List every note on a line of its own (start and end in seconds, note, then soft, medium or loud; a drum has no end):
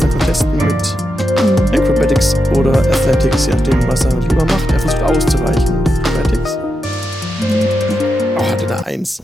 0.00 0.20 D#1 loud
0.00 0.57 D#3 medium
0.00 0.60 D#3 medium
0.00 0.41 F3 medium
0.00 6.79 A#3 medium
0.00 0.57 D#4 medium
0.00 1.37 F4 medium
0.00 6.79 F4 medium
0.00 1.39 G4 loud
0.00 1.76 A#4 medium
0.00 kick loud
0.00 closed hi-hat medium
0.11 closed hi-hat medium
0.21 0.40 D#1 loud
0.21 0.60 D#5 loud
0.21 kick medium
0.21 snare medium
0.21 clap medium
0.21 closed hi-hat medium
0.27 closed hi-hat medium
0.34 closed hi-hat medium
0.40 0.59 G1 loud
0.40 0.60 D#4 medium
0.40 kick medium
0.40 closed hi-hat medium
0.60 0.88 D2 loud
0.60 0.79 G2 medium
0.60 0.88 A#2 loud
0.60 0.88 F3 loud
0.60 3.69 G3 medium
0.60 3.69 D4 medium
0.60 1.37 D5 loud
0.60 closed hi-hat medium
0.70 closed hi-hat medium
0.79 1.17 G2 medium
0.79 closed hi-hat medium
0.89 closed hi-hat medium
0.99 1.96 F3 medium
0.99 closed hi-hat medium
1.18 1.36 G2 medium
1.18 1.57 C5 medium
1.18 closed hi-hat medium
1.28 closed hi-hat medium
1.38 2.14 G2 medium
1.38 3.23 D5 medium
1.38 snare loud
1.38 clap loud
1.38 closed hi-hat medium
1.48 closed hi-hat medium
1.57 1.88 G1 loud
1.57 2.74 C5 medium
1.57 kick loud
1.57 closed hi-hat medium
1.67 closed hi-hat medium
1.76 2.74 D4 loud
1.76 2.02 A#4 medium
1.76 closed hi-hat medium
1.86 2.14 A1 loud
1.96 2.94 A#3 medium
1.96 2.22 A4 medium
1.96 closed hi-hat medium
2.03 closed hi-hat medium
2.09 closed hi-hat medium
2.16 2.72 G1 loud
2.16 2.34 G2 medium
2.16 2.93 A#4 medium
2.16 kick loud
2.16 closed hi-hat medium
2.26 closed hi-hat medium
2.35 2.74 G2 medium
2.35 closed hi-hat medium
2.45 closed hi-hat medium
2.54 3.52 F3 medium
2.54 closed hi-hat loud
2.74 2.95 G1 loud
2.74 2.92 G2 medium
2.74 4.72 C5 medium
2.74 kick loud
2.74 open hi-hat medium
2.84 closed hi-hat medium
2.93 3.12 F1 loud
2.93 3.71 G2 medium
2.93 3.39 A#4 medium
2.93 snare loud
2.93 clap loud
2.93 closed hi-hat medium
3.03 closed hi-hat medium
3.13 3.32 G1 loud
3.13 4.88 G4 medium
3.13 kick loud
3.13 closed hi-hat medium
3.23 closed hi-hat medium
3.33 3.51 G1 loud
3.33 3.72 D4 medium
3.33 3.78 A4 medium
3.33 kick loud
3.33 snare loud
3.33 clap medium
3.33 closed hi-hat medium
3.52 3.71 G1 loud
3.52 3.72 A#3 medium
3.52 kick medium
3.52 closed hi-hat medium
3.59 closed hi-hat medium
3.65 closed hi-hat medium
3.71 4.00 D#1 loud
3.71 3.99 A#2 loud
3.71 3.90 D#3 medium
3.71 6.80 D#3 medium
3.71 3.99 F3 loud
3.71 6.80 D#4 medium
3.71 4.36 A#4 medium
3.71 kick loud
3.71 closed hi-hat medium
3.81 closed hi-hat medium
3.91 4.29 D#3 medium
3.91 closed hi-hat medium
4.01 4.29 D#1 loud
4.01 kick loud
4.01 closed hi-hat medium
4.11 5.08 F3 medium
4.11 closed hi-hat medium
4.30 4.67 D#1 loud
4.30 4.49 D#3 medium
4.30 4.55 A4 medium
4.30 kick loud
4.30 closed hi-hat medium
4.40 closed hi-hat medium
4.49 5.26 D#3 medium
4.49 4.75 A#4 medium
4.49 snare loud
4.49 clap loud
4.49 closed hi-hat medium
4.59 closed hi-hat medium
4.69 5.25 D#1 loud
4.69 5.86 A4 medium
4.69 kick loud
4.69 closed hi-hat medium
4.79 closed hi-hat medium
4.88 5.27 G4 medium
4.88 5.86 D#5 loud
4.88 closed hi-hat medium
5.07 6.05 D#4 medium
5.07 7.60 F4 medium
5.07 closed hi-hat medium
5.14 closed hi-hat medium
5.21 closed hi-hat medium
5.27 5.48 D#1 loud
5.27 5.46 D#3 medium
5.27 7.63 G4 loud
5.27 kick loud
5.27 closed hi-hat medium
5.37 closed hi-hat medium
5.47 5.56 A#1 loud
5.47 5.84 D#3 medium
5.47 closed hi-hat medium
5.53 5.85 D#1 loud
5.53 kick loud
5.53 closed hi-hat medium
5.60 closed hi-hat soft
5.66 6.64 F3 medium
5.66 closed hi-hat loud
5.86 6.23 D#1 loud
5.86 6.04 D#3 medium
5.86 6.12 A4 medium
5.86 kick loud
5.86 open hi-hat medium
5.96 closed hi-hat medium
6.05 6.83 D#3 medium
6.05 8.00 A#4 medium
6.05 snare loud
6.05 clap loud
6.05 closed hi-hat medium
6.15 closed hi-hat medium
6.25 6.44 D#1 loud
6.25 kick loud
6.25 closed hi-hat medium
6.35 closed hi-hat medium
6.45 6.84 D#5 loud
6.64 6.83 D#4 medium
6.83 8.82 G2 medium
6.83 7.02 G2 medium
6.83 8.82 G3 medium
6.83 8.82 A#3 medium
6.83 8.82 F4 medium
6.83 7.61 D5 medium
6.83 closed hi-hat medium
6.83 downlifter medium
6.93 closed hi-hat medium
7.03 7.41 G2 medium
7.03 closed hi-hat medium
7.13 closed hi-hat medium
7.22 8.20 F3 medium
7.22 closed hi-hat medium
7.42 7.60 G2 medium
7.42 7.80 C5 medium
7.42 closed hi-hat medium
7.52 closed hi-hat medium
7.61 8.38 G2 medium
7.61 8.82 D5 medium
7.61 closed hi-hat medium
7.71 closed hi-hat medium
7.81 8.82 C5 medium
7.81 closed hi-hat medium
7.90 closed hi-hat medium
8.00 8.82 D4 loud
8.00 8.26 A#4 medium
8.00 closed hi-hat medium
8.20 8.82 A#3 medium
8.20 8.45 A4 medium
8.20 closed hi-hat medium
8.39 8.58 G2 medium
8.39 8.82 A#4 medium
8.39 closed hi-hat medium
8.49 closed hi-hat medium
8.59 8.82 G2 medium
8.59 closed hi-hat medium
8.68 closed hi-hat medium
8.78 8.82 F3 medium
8.78 closed hi-hat medium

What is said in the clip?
dann contesten mit Mhm. Acrobatics oder Athletics, je nachdem, was er lieber macht. Er versucht auszuweichen mit Acrobatics. Oh, hat eine Eins,